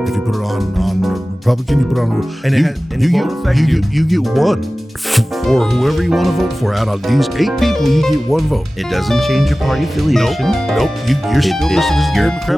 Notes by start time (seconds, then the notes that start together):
Already playing: F#3 B3 E4 A#4
0.06 closed hi-hat
0.33 closed hi-hat
0.48 G#3 C#4 F#4 B4, closed hi-hat
0.60 E3, closed hi-hat
0.76 F#3
0.87 closed hi-hat
1.02 G#3 C#4 F#4 B4, closed hi-hat
1.15 closed hi-hat
1.42 closed hi-hat
1.58 closed hi-hat
1.68 D#3 F#3 B3 E4 A#4, closed hi-hat
1.83 E3
1.96 closed hi-hat
2.10 G#3 C#4 F#4 G#4
2.22 closed hi-hat
2.49 closed hi-hat
2.65 closed hi-hat
2.75 E3, closed hi-hat
2.91 F#3
3.03 closed hi-hat
3.18 G#3 C#4 F#4 B4
3.29 closed hi-hat
3.45 B2
3.56 A#2, closed hi-hat
3.71 G2
3.82 G#2, closed hi-hat
3.97 F#2
4.08 G#2, closed hi-hat
4.24 A#2 A3 D4 G4 C5, closed hi-hat
4.35 A2, closed hi-hat
4.63 closed hi-hat
4.78 closed hi-hat
4.89 closed hi-hat
5.04 A3 D4 G4 C5
5.16 closed hi-hat
5.31 C4 F4 A#4 D5, closed hi-hat
5.43 A#2 C5, ride
5.60 G#4
5.70 G#2, hi-hat pedal, ride
5.80 snare
5.86 A#4, muted upright bass stroke, snare, ride
5.96 F2, ride
6.11 C4 F4 A#4 D5
6.22 G#2, snare, hi-hat pedal, ride
6.39 C4 F4 A#4 D5, kick, ride
6.50 A#2, ride
6.77 G2, hi-hat pedal, ride
6.93 ride
7.03 F2 C#4 F#4 B4 D#5, ride
7.18 C4 F4 A#4 D5, muted upright bass stroke
7.30 A#1, hi-hat pedal, ride
7.47 C4 F4 A#4 C5
7.57 D2 D5, ride
7.76 A#4
7.84 C2, hi-hat pedal, ride
8.01 C5, ride
8.11 A#1, ride
8.27 muted upright bass stroke
8.38 G#1, hi-hat pedal, ride
8.54 kick
8.65 A#1, ride
8.84 F4
8.91 C2 G#4, floor tom, hi-hat pedal
9.08 D5, floor tom
9.18 D2, floor tom
9.35 mid tom
9.45 D#2, snare, hi-hat pedal
9.60 D3 G4 C5 D#5, kick, crash
9.72 F2
9.81 snare
9.90 snare
9.98 G2, hi-hat pedal, ride
10.16 D#5
10.25 F2 F5, ride
10.41 C4 F4 A#4 D5 G5, muted upright bass stroke
10.52 G#2 F5, hi-hat pedal, ride
10.68 D4 G4 C5 D#5, ride
10.78 A#2 D5, ride
10.96 snare, ride
11.06 G2, hi-hat pedal, ride
11.23 D#4 G#4 D5 F5, ride
11.32 F2, ride
11.51 G5
11.60 D#2 G#5, hi-hat pedal, ride
11.70 snare
11.77 D4 G4 C5 D#5 A#5, snare, ride
11.88 D2 G#5, ride
12.14 C2 F5, hi-hat pedal, ride
12.41 G#1, ride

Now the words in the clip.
If you put it on on a Republican, you put it on a And it has- and it you won't get, affect you, you. Get, you get one for whoever you want to vote for. Out of these eight people, you get one vote. it doesn't change your party affiliation. nope. You you're It- still it- listed as a Democrat.